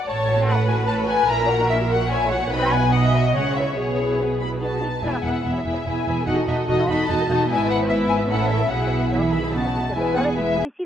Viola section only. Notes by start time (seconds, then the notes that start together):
0.07 C#5
0.48 B4
1.29 A#4
2.10 C#5
2.52 B4
2.93 D#5
3.35 C#5
3.77 G#4
5.03 B3 E4
5.23 B3 E4
5.43 B3 E4
5.65 B3 E4
5.86 B3 E4
6.06 B3 E4
6.26 D#4 F#4
6.47 D#4 F#4
6.67 D#4 F#4
6.88 D#4 F#4
7.08 D#4 F#4
7.29 D#4 F#4
7.48 B3 E4
7.89 B3 E4
8.30 C#4 E4
8.71 B3 E4
9.13 B3 E4
9.53 B3 D#4
9.95 G#3 E4
10.15 B3 G#4
10.37 G#3 E4
10.57 B3 G#4